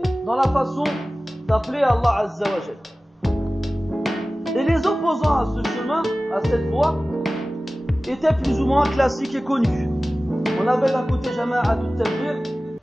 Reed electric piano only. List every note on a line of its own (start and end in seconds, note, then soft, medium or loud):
0.03 2.40 F#4 loud
0.45 1.61 E3 medium
0.45 1.61 G#3 soft
0.45 1.61 D4 medium
3.23 3.72 F#3 medium
3.23 3.73 A3 medium
3.23 3.73 C#4 medium
3.23 3.74 E4 medium
3.27 3.74 G#4 medium
3.88 4.94 F#3 medium
3.88 4.95 A3 medium
3.88 4.96 C#4 medium
3.88 4.96 E4 medium
3.93 4.97 G#4 medium
5.22 6.20 F#3 medium
5.22 6.21 A3 medium
5.22 6.21 C#4 medium
5.22 6.22 E4 medium
5.27 6.23 A4 medium
6.42 6.92 F3 medium
6.42 6.93 A#3 medium
6.42 6.93 C#4 medium
6.42 6.94 D#4 medium
6.47 6.94 G4 medium
7.09 8.15 F3 medium
7.09 8.15 A#3 medium
7.09 8.16 C#4 medium
7.09 8.16 D#4 medium
7.13 8.17 A#4 medium
8.43 9.40 F3 medium
8.43 9.41 A#3 medium
8.43 9.42 C#4 medium
8.43 9.42 D#4 medium
8.47 9.43 G4 medium
9.63 10.12 E3 medium
9.63 10.13 A3 medium
9.63 10.13 B3 medium
9.63 10.14 D4 medium
9.68 10.14 F#4 loud
10.28 11.34 E3 medium
10.28 11.35 A3 medium
10.28 11.35 B3 medium
10.28 11.36 D4 medium
10.33 11.37 A4 medium
11.62 12.60 E3 medium
11.62 12.61 A3 medium
11.62 12.62 B3 medium
11.62 12.62 D4 medium
11.67 12.63 F#4 medium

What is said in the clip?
dans la façon d'appeler Allah Azza wa Et les opposants à ce chemin, à cette voie, étaient plus ou moins classiques et connus. On avait d'un côté Jama'atul Tablir